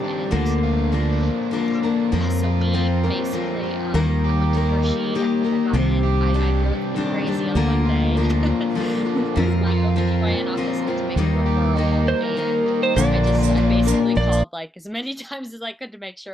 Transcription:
Already playing: D#3 G3 C4 D4 G4
0.04 D4
0.31 D2 D3 F3 A#3 D4 A#4
0.63 F4
0.92 F3 A#3 D4 A#4
1.23 A#3
1.51 D3 F3 A#3 D4 A#4
1.82 A#3 D4 A#4
2.12 F2 F3 C4 F4 A#4
2.43 F4
2.73 F3 C4 F4 A#4
3.04 A#3 C4 F4 A#4
3.32 F3 C4 F4 A#4
3.63 C4
3.94 D#2 D#3 G3 A#3 G4 A#4
4.24 G4
4.53 G3 A#3 D#4 G4
4.57 A#4
4.84 A#3
5.14 D#3 G3 A#3 G4 A#4
5.43 A#3 D#4 G4 A#4
5.73 C2 C3 D#3 G3 C4 D4 G4
6.03 G4
6.34 G3 C4 D4 G4
6.64 G3
6.94 D#3 G3 C4 D4 G4
7.26 G3 C4 D4 G4
7.55 D2 D3 F3 A#3 F4 A#4
7.85 F4
8.15 F3 A#3 D4 F4
8.19 A#4
8.45 A#3
8.75 D3 F3 A#3 F4 A#4
9.06 D4
9.36 F2 F3 C4 F4 A#4
9.66 F4
9.96 F3 C4 F4 A#4
10.27 A#3
10.56 F3 C4 F4 A#4
10.87 C4 F4 A#4
11.16 D#2 D#3 G3 A#3 D#4 A#4
11.46 G4
11.76 G3 A#3 D#4 A#4
12.05 A#3 C5
12.23 A#4
12.34 D#3 G3 A#3
12.38 D#4 A#4
12.66 D#4
12.83 C5
12.94 A#1 A#2 D3 F3 A#3 D4 F4 A#4 D5, shaker
13.27 shaker
13.39 D4 F4
13.43 A#3, shaker
13.53 A#2 D3 F3 A#3 D4 F4
13.57 A#3 D4 A#4
13.84 D3 A#3 D4 F4 A#4, shaker
13.88 F3 A#3 D4
14.00 muted overdriven electric guitar stroke
14.15 A#1 F3 A#3 D4 A#4 D5
14.32 shaker

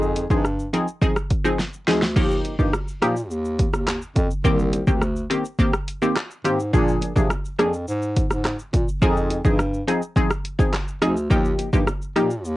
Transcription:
Already playing: F2 F3 C4 D#4 G#4
0.02 shaker
0.16 closed hi-hat, high bongo, shaker
0.30 G2 F3 C4 D#4 G#4, kick, shaker
0.45 cross-stick, shaker
0.59 shaker
0.73 F3 C4 D#4 G#4, closed hi-hat, low bongo, shaker
0.88 shaker
1.01 F3 C4 D#4 G#4, kick, shaker
1.16 cross-stick, shaker
1.30 kick, closed hi-hat, shaker
1.44 F3 C4 D#4 G#4, high bongo, shaker
1.59 snare, shaker
1.73 shaker
1.88 D2 F3 C4 D#4 G#4, snare, closed hi-hat, high bongo, low bongo, shaker
2.02 snare, shaker
2.16 D#2 F3 A#3 D#4 G4, kick, crash, shaker
2.31 shaker
2.44 closed hi-hat, high bongo, shaker
2.59 G2 F3 A#3 D#4 G4, kick, shaker
2.73 cross-stick, high bongo, shaker
2.88 shaker
3.02 A#2 F3 A#3 D#4 G4, cross-stick, closed hi-hat, low bongo, shaker
3.17 shaker
3.30 D#2, shaker
3.45 shaker
3.59 kick, closed hi-hat, shaker
3.73 D#2, cross-stick, high bongo, shaker
3.87 cross-stick, clap, high bongo, shaker
4.02 shaker
4.16 F2, kick, closed hi-hat, high bongo, low bongo, shaker
4.31 shaker
4.44 C2 D#3 A#3 C4 G4, kick, shaker
4.59 shaker
4.73 closed hi-hat, high bongo, shaker
4.87 D2 D#3 A#3 C4 G4, kick, shaker
5.02 cross-stick, high bongo, shaker
5.16 shaker
5.30 D#3 A#3 C4 G4, closed hi-hat, low bongo, shaker
5.45 shaker
5.59 D#3 A#3 C4 G4, kick, shaker
5.73 cross-stick, shaker
5.88 closed hi-hat, shaker
6.02 D#3 A#3 C4 G4, high bongo, shaker
6.16 cross-stick, clap, high bongo, shaker
6.31 shaker
6.44 G#2 D#3 A#3 C4 G4, closed hi-hat, high bongo, low bongo, shaker
6.60 shaker
6.73 A#2 F3 A#3 D4 G#4, kick, shaker
6.88 shaker
7.01 closed hi-hat, high bongo, shaker
7.16 C3 F3 A#3 D4 G#4, kick, shaker
7.30 cross-stick, high bongo, shaker
7.45 shaker
7.58 F2 F3 A#3 D4 G#4, cross-stick, closed hi-hat, low bongo, shaker
7.73 shaker
7.88 G#2, shaker
8.02 shaker
8.16 kick, closed hi-hat, shaker
8.30 G#2, cross-stick, high bongo, shaker
8.44 cross-stick, clap, high bongo, shaker
8.59 shaker
8.73 A#2, kick, closed hi-hat, high bongo, low bongo, shaker
8.88 shaker
9.01 F2 F3 C4 D#4 G#4, kick, shaker
9.16 shaker
9.30 closed hi-hat, high bongo, shaker
9.44 G2 F3 C4 D#4 G#4, kick, shaker
9.59 cross-stick, high bongo, shaker
9.74 shaker
9.87 F3 C4 D#4 G#4, closed hi-hat, low bongo, shaker
10.02 shaker
10.16 F3 C4 D#4 G#4, kick, shaker
10.30 cross-stick, shaker
10.45 closed hi-hat, shaker
10.59 F3 C4 D#4 G#4, kick, high bongo, shaker
10.73 cross-stick, clap, high bongo, shaker
10.88 shaker
11.02 D2 F3 C4 D#4 G#4, cross-stick, closed hi-hat, high bongo, low bongo, shaker
11.17 shaker
11.30 D#2 F3 A#3 D#4 G4, kick, shaker
11.45 shaker
11.59 closed hi-hat, high bongo, shaker
11.73 G2 F3 A#3 D#4 G4, kick, shaker
11.87 cross-stick, high bongo, shaker
12.02 shaker
12.16 A#2 F3 A#3 D#4 G4, cross-stick, closed hi-hat, low bongo, shaker
12.31 shaker
12.45 D#2, shaker

